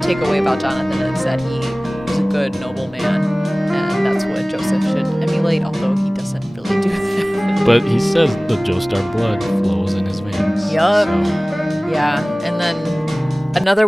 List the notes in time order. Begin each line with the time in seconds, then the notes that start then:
Already playing: C2 C3
0.00 F3 A#3 D#4 F4, closed hi-hat
0.23 G2 G4, kick, cross-stick, closed hi-hat
0.46 F3 A#3 D#4, closed hi-hat
0.70 G2, closed hi-hat
0.92 C2 F3 A#3 D#4, kick, cross-stick, closed hi-hat
1.15 C2 C3 F3 A#3 D#4, kick, closed hi-hat
1.19 C4
1.39 closed hi-hat
1.44 A#3
1.62 cross-stick, closed hi-hat
1.84 F3 A#3 D#4, closed hi-hat
2.07 G2, kick, cross-stick, closed hi-hat
2.30 closed hi-hat
2.53 G2 F3 A#3 D#4, closed hi-hat
2.76 A#1, kick, closed hi-hat
2.98 D#2 D#3 G3 D4 F4, kick, cross-stick, closed hi-hat
3.03 D#4
3.22 D4, closed hi-hat
3.43 G3 D4 F4, closed hi-hat
3.48 D#4
3.67 F4, closed hi-hat
3.89 A#1 A#2 G3 D4 F4, kick, cross-stick, closed hi-hat
3.94 G4
4.12 D#4, closed hi-hat
4.36 A#1, closed hi-hat
4.58 D#2 G3 D4 F4, kick, cross-stick, closed hi-hat
4.81 D#2 D#3, kick, closed hi-hat
4.86 C4
5.05 closed hi-hat
5.09 A#3
5.27 G3 D4 F4, cross-stick, closed hi-hat
5.50 kick, closed hi-hat
5.73 A#1 A#2 G3 D4 F4, kick, cross-stick, closed hi-hat
5.96 closed hi-hat
6.19 C2, closed hi-hat
6.41 A#1, kick, closed hi-hat
6.64 G#1 G#2 G3 C4 D#4, kick, cross-stick, closed hi-hat
6.70 G4
6.88 closed hi-hat
6.93 G4
7.11 closed hi-hat
7.33 G3 C4 D#4, closed hi-hat
7.37 G#4
7.56 D#2 D#3, kick, cross-stick, closed hi-hat
7.60 G#4
7.79 G3 C4 D#4 G4, closed hi-hat
8.03 D#2, closed hi-hat
8.25 G#1 F3 A#3 D#4, kick, cross-stick, closed hi-hat
8.29 D#4
8.48 C2 C3, kick, closed hi-hat
8.53 F4
8.72 F4, closed hi-hat
8.95 cross-stick, closed hi-hat
9.17 F3 A#3 D#4, closed hi-hat
9.41 G2, kick, cross-stick, closed hi-hat
9.64 closed hi-hat
9.86 G2 F3 A#3 D#4, closed hi-hat
10.10 A#1, kick, closed hi-hat
10.32 G#1 G#2 G3 C4 D#4, kick, cross-stick, closed hi-hat
10.38 D#4
10.56 closed hi-hat
10.62 D4
10.79 closed hi-hat
10.85 D#4
11.02 G3 C4 D#4, closed hi-hat
11.06 F4
11.25 D#2 D#3, kick, cross-stick, closed hi-hat
11.29 D#4
11.48 F#3 C4 D#4, closed hi-hat
11.70 A1, closed hi-hat
11.83 F4
11.92 A1 F3 G#3 D4 D#4, kick, cross-stick, closed hi-hat
12.02 D4
12.10 D#4
12.16 A#1 A#2 D4, kick, closed hi-hat
12.40 D4, closed hi-hat
12.62 cross-stick, closed hi-hat
12.85 D#3 A#3 D4, kick, closed hi-hat
13.08 C2 C3, kick, cross-stick, closed hi-hat
13.30 closed hi-hat
13.53 G2 D#3 A#3 D4, closed hi-hat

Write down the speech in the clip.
take away about Jonathan. It's that he was a good, noble man, and that's what Joseph should emulate. Although he doesn't really do that. But he says the Joestar blood flows in his veins. Yup. So yeah, and then another